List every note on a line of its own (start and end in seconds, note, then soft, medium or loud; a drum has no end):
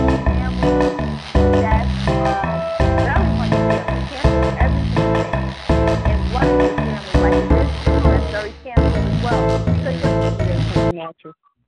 0.00 0.19 C2 medium
0.00 0.15 C4 medium
0.00 0.16 E4 medium
0.00 0.16 A4 medium
0.08 bombo rim medium
0.08 short guiro medium
0.26 0.84 B1 medium
0.26 bombo low medium
0.26 bombo rim medium
0.26 high conga soft
0.26 long guiro medium
0.63 0.88 D4 medium
0.63 0.88 F#4 medium
0.63 0.88 B4 medium
0.63 bombo rim medium
0.63 high conga medium
0.63 short guiro medium
0.81 bombo rim medium
0.81 short guiro medium
0.99 1.13 D2 medium
0.99 bombo rim medium
0.99 high conga soft
0.99 long guiro medium
1.35 1.64 G2 medium
1.35 1.60 D4 medium
1.35 1.60 F#4 medium
1.35 1.61 B4 medium
1.35 bombo low medium
1.35 bombo rim medium
1.35 high conga medium
1.35 short guiro medium
1.53 bombo rim medium
1.53 short guiro medium
1.71 2.29 C2 medium
1.71 bombo low medium
1.71 bombo rim medium
1.71 high conga soft
1.71 long guiro medium
2.07 2.33 E4 medium
2.07 2.33 G4 medium
2.07 2.33 C5 medium
2.07 bombo rim medium
2.07 high conga medium
2.07 short guiro medium
2.25 2.42 G5 medium
2.25 bombo rim medium
2.25 short guiro medium
2.43 2.58 E2 medium
2.43 2.77 E5 medium
2.43 bombo rim medium
2.43 high conga soft
2.43 long guiro medium
2.79 2.96 G1 medium
2.79 3.05 E4 medium
2.79 3.05 G4 medium
2.79 3.05 C5 medium
2.79 bombo low medium
2.79 bombo rim medium
2.79 high conga medium
2.79 short guiro medium
2.98 3.14 A1 medium
2.98 bombo rim medium
2.98 short guiro medium
3.16 3.74 A1 medium
3.16 bombo low medium
3.16 bombo rim medium
3.16 high conga soft
3.16 high timbale medium
3.16 long guiro medium
3.52 3.77 E4 medium
3.52 3.77 A4 medium
3.52 3.78 C5 medium
3.52 bombo rim medium
3.52 high conga medium
3.52 high timbale medium
3.52 short guiro medium
3.70 bombo rim medium
3.70 high timbale medium
3.70 short guiro medium
3.88 4.03 C2 medium
3.88 bombo rim medium
3.88 high conga soft
3.88 high timbale medium
3.88 long guiro medium
4.24 4.53 C2 medium
4.24 4.49 E4 medium
4.24 4.50 A4 medium
4.24 4.50 C5 medium
4.24 bombo low medium
4.24 bombo rim medium
4.24 high conga medium
4.24 high timbale medium
4.24 short guiro medium
4.43 bombo rim medium
4.43 high timbale medium
4.43 short guiro medium
4.60 5.19 A1 medium
4.60 bombo low medium
4.60 bombo rim medium
4.60 high conga soft
4.60 high timbale medium
4.60 long guiro medium
4.96 5.22 E4 medium
4.96 5.22 A4 medium
4.96 5.22 C5 medium
4.96 bombo rim medium
4.96 high conga medium
4.96 high timbale medium
4.96 short guiro medium
5.15 bombo rim medium
5.15 high timbale medium
5.15 short guiro medium
5.33 5.48 C2 medium
5.33 bombo rim medium
5.33 high conga soft
5.33 high timbale medium
5.33 long guiro medium
5.69 5.98 A1 medium
5.69 5.95 E4 medium
5.69 5.95 A4 medium
5.69 5.95 C5 medium
5.69 bombo low medium
5.69 bombo rim medium
5.69 high conga medium
5.69 high timbale medium
5.69 low timbale medium
5.69 short guiro medium
5.87 bombo rim medium
5.87 high timbale medium
5.87 short guiro medium
6.05 6.63 B1 medium
6.05 bombo low medium
6.05 bombo rim medium
6.05 high conga soft
6.05 high timbale medium
6.05 long guiro medium
6.42 6.67 D4 medium
6.42 6.67 F#4 medium
6.42 6.67 B4 medium
6.42 bombo rim medium
6.42 high conga medium
6.42 high timbale medium
6.42 short guiro medium
6.60 bombo rim medium
6.60 high timbale medium
6.60 short guiro medium
6.78 6.92 D2 medium
6.78 bombo rim medium
6.78 high conga soft
6.78 high timbale medium
6.78 long guiro medium
7.14 7.43 B1 medium
7.14 7.39 D4 medium
7.14 7.39 F#4 medium
7.14 7.40 B4 medium
7.14 bombo low medium
7.14 bombo rim medium
7.14 high conga medium
7.14 high timbale medium
7.14 low timbale medium
7.14 short guiro medium
7.32 bombo rim medium
7.32 high timbale medium
7.32 short guiro medium
7.50 7.64 A1 medium
7.50 7.62 E4 medium
7.50 7.62 A4 medium
7.50 7.62 C5 medium
7.50 bombo low loud
7.50 high conga medium
7.50 high timbale medium
7.50 long guiro medium
7.86 8.00 A1 medium
7.86 7.98 E4 loud
7.86 7.98 A4 medium
7.86 7.98 C5 medium
7.86 bombo low loud
7.86 high conga medium
7.86 high timbale loud
7.86 long guiro medium
8.04 8.18 A1 medium
8.04 8.16 E4 medium
8.04 8.16 A4 loud
8.04 8.16 C5 loud
8.04 bombo low medium
8.04 high conga medium
8.04 high timbale medium
8.04 long guiro medium
8.77 8.90 A1 medium
8.77 8.88 E4 medium
8.77 8.88 A4 medium
8.77 8.88 C5 medium
8.77 bombo low medium
8.77 high conga medium
8.77 high timbale medium
8.77 long guiro loud
8.95 9.24 A1 loud
8.95 cowbell loud
8.95 long guiro medium
9.13 high conga medium
9.31 9.60 A1 medium
9.31 9.56 E4 medium
9.31 9.56 A4 medium
9.31 9.57 C5 medium
9.31 cowbell medium
9.31 high conga medium
9.31 short guiro medium
9.49 short guiro medium
9.67 9.96 E2 medium
9.67 cowbell medium
9.67 low conga medium
9.67 long guiro medium
10.03 10.32 A1 medium
10.03 10.29 E4 medium
10.03 10.29 A4 medium
10.03 10.29 C5 medium
10.03 cowbell medium
10.03 high conga medium
10.03 low timbale medium
10.03 short guiro medium
10.21 short guiro medium
10.39 10.68 A1 medium
10.39 cowbell loud
10.39 low conga medium
10.39 long guiro medium
10.58 high conga medium
10.76 10.91 A1 loud
10.76 10.91 E4 medium
10.76 10.91 A4 medium
10.76 10.91 C5 medium
10.76 cowbell medium
10.76 high conga medium
10.76 short guiro medium